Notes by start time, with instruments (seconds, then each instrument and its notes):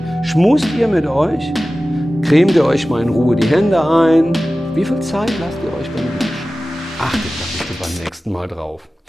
Already playing: analog synth pad E3 B3 G4, ambient pad E4 B4 F#5
0.16 analog synth pad C4 D4, ambient pad C4
0.30 ambient pad G4
0.62 snare
1.51 ambient pad D5
1.56 snare
2.25 snare
2.48 snare
3.42 snare
3.88 analog synth pad E4, riser
4.35 snare
5.28 snare
5.97 snare
6.21 snare
7.14 snare
7.60 analog synth pad E3 B3 G4, ambient pad E4, kick, clap, riser
7.73 closed hi-hat
7.83 open hi-hat
7.96 closed hi-hat